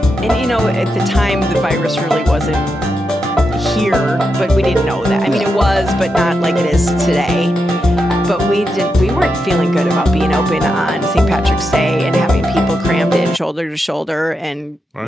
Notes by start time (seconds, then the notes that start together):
Already playing: F#3 C4 D4 D5
0.03 A2, pandeiro, shaker, surdo
0.18 F#3 C4 D4 A4 C5 F#5, pandeiro, tamborim, shaker
0.29 D4 A4 C5 E5 F#5, pandeiro, shaker, surdo
0.43 pandeiro, shaker
0.59 A#2 G3 D4 F4 A#4 D5 G5, pandeiro, tamborim, shaker, surdo
0.74 pandeiro, shaker
0.86 F4 A#4 D5 G5, pandeiro
0.99 G3 D4 F4 A#4 D5 G5, pandeiro, tamborim, shaker
1.14 A#2 C3 F5, pandeiro, shaker, surdo
1.29 G3 D4 F4 A#4 D5 G5, pandeiro, tamborim, shaker
1.41 F4 A#4 D5 G5, pandeiro, tamborim, shaker
1.55 A#4 C5 D5 G5, pandeiro, shaker
1.70 D3 A3 C4 D4 F4 A4 C5 F5, pandeiro, shaker, surdo
1.84 D5, pandeiro, shaker
1.97 D4 A4 C5 F5, pandeiro, tamborim, shaker
2.11 A3 C4 D4 F4 A4 C5 E5 F5, pandeiro, shaker
2.26 A2 D3 F5, pandeiro, shaker, surdo
2.41 A3 C4 F4 A4 C5 F5, pandeiro, tamborim, shaker
2.53 D4 A4 C5 F5 G5, pandeiro, shaker, surdo
2.67 F3 A#3 D4, pandeiro, shaker
2.82 G2 F4 A#4 D5 G5, pandeiro, tamborim, shaker, surdo
2.97 pandeiro, shaker
3.08 F4 A#4 D5 G5, pandeiro, shaker
3.23 F3 A#3 D4 F4 A#4 D5 G5, pandeiro, tamborim, shaker
3.37 A#2 D3 E5, pandeiro, shaker, surdo
3.51 F3 A#3 D4 A#4 D5 F5 G5, pandeiro, tamborim, shaker
3.64 F4 A#4 D5 G5, pandeiro, tamborim
3.78 G3 A#3 E4 A#4 D5 G5, pandeiro, shaker
3.92 C3 E4 A#4 C5 E5, pandeiro, shaker, surdo
4.07 F5, pandeiro, shaker
4.20 G3 A#3 E4 A#4 C5 E5, pandeiro, tamborim
4.34 E4 A#4 C5 E5, pandeiro, shaker
4.48 G2 C3 D5, pandeiro, shaker, surdo
4.63 G3 A#3 E4 A#4 C5 E5, pandeiro, tamborim, shaker
4.75 E4 A#4 C5 E5, pandeiro, shaker
4.90 pandeiro, shaker
5.04 C3 G3 A#3 E4 A#4 C5 E5, pandeiro, tamborim, shaker, surdo
5.20 pandeiro, shaker
5.31 G3 A#3 E4 A#4 C5 E5, pandeiro
5.44 G3 A#3 E4 A#4 C5 E5, pandeiro, tamborim, shaker
5.60 G2 C3 E5, pandeiro, shaker, surdo
5.74 A#4 C5 E5 F5, pandeiro, tamborim, shaker
5.86 G3 A#3 E4 A#4 C5 E5 G5, pandeiro, tamborim, shaker
6.01 A#4 C5 E5, pandeiro, shaker
6.15 F3 C4 E4 A4 C5 E5 F5, pandeiro, shaker, surdo
6.32 pandeiro, shaker
6.43 C4 E4 A4 C5 F5, pandeiro, tamborim, shaker
6.55 E4 A4 C5 F5, pandeiro, shaker
6.72 C3 F3, pandeiro, shaker, surdo
6.86 C4 E4 A4 C5 F5, pandeiro, tamborim, shaker
6.98 E4 A4 C5 D5 F5, pandeiro
7.13 pandeiro, shaker
7.28 F3 A#3 D4 A4 A#4 D5 F5 A5, pandeiro, tamborim, shaker, surdo
7.43 pandeiro, shaker
7.55 A#4 D5 F5 A5, pandeiro
7.68 A#3 D4 A4 A#4 D5 F5 A5, pandeiro, tamborim, shaker
7.83 F3 F5, pandeiro, shaker, surdo
7.97 D5 F5 G5 A5, pandeiro, tamborim, shaker
8.10 A#3 D4 A4 A#4 D5 F5 A5, pandeiro, tamborim
8.24 D5 F5 A5, pandeiro, shaker
8.39 G2 F3 G3 A#3 D4 F4 A#4 D5 F5 G5, pandeiro, shaker, surdo
8.54 pandeiro, shaker
8.65 F3 A#3 D4 F4 A#4 D5 G5, pandeiro, tamborim
8.79 F4 A#4 D5 G5, pandeiro, shaker
8.95 C3 D3, pandeiro, shaker, surdo
9.09 F3 A#3 D4 A#4 D5 G5, pandeiro, tamborim, shaker
9.22 F4 A#4 D5 E5 G5, pandeiro
9.35 pandeiro, shaker
9.50 F3 C4 D4 F4 A4 C5 D5, pandeiro, tamborim, shaker, surdo
9.65 pandeiro, shaker
9.77 F4 A4 C5 D5, pandeiro, shaker
9.90 C4 D4 F4 A4 C5 D5, pandeiro, tamborim, shaker
10.06 F#3 F5, pandeiro, shaker, surdo
10.20 A4 C5 D5 G5, pandeiro, tamborim, shaker
10.32 C4 D4 F4 A4 C5 D5 A5, pandeiro, tamborim, shaker
10.46 A4 C5 D5, pandeiro, shaker
10.60 G2 F3 G3 B3 D4 F4 G4 B4 D5 F5, pandeiro, shaker, surdo
10.76 pandeiro, shaker
10.88 F3 B3 D4 F4 G4 B4 D5, pandeiro, tamborim
11.01 F4 G4 B4 D5, pandeiro, shaker
11.17 D3 F3 G3 B3 D4 E5, pandeiro, shaker, surdo
11.30 F3 B3 D4 G4 B4 D5 F5, pandeiro, tamborim, shaker
11.43 F4 G4 B4 D5 G5, pandeiro, surdo
11.58 pandeiro, shaker
11.72 C3 G3 C4 E4 G4 C5 E5, pandeiro, tamborim, shaker, surdo
11.88 pandeiro, shaker
12.00 E4 G4 C5 E5, pandeiro
12.13 G3 C4 E4 G4 C5 E5, pandeiro, tamborim, shaker
12.28 G2 C3 E5, pandeiro, shaker, surdo
12.43 G4 C5 E5 F5, pandeiro, tamborim, shaker
12.55 G3 C4 E4 G4 C5 E5, pandeiro, tamborim
12.69 G4 C5 E5, pandeiro, shaker
12.84 F3 A3 C4 E4 A4 C5 F5, pandeiro, shaker, surdo
12.99 D5, pandeiro, shaker
13.10 E4 A4 C5 F5, pandeiro, tamborim, shaker
13.25 A3 C4 E4 A4 C5 F5, pandeiro, shaker